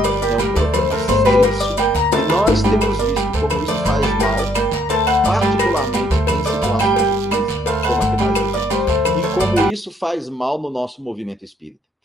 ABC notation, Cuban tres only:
X:1
M:4/4
L:1/8
Q:1/4=173
K:Gm
V:1 name="Cuban tres"
d G B d c B c =B | B d g b a4- | a2 z3 d c A | B d g b a ^f d A |
B4 z d f g- | g z2 d f ^f2 z | z d c3 ^c d ^f |]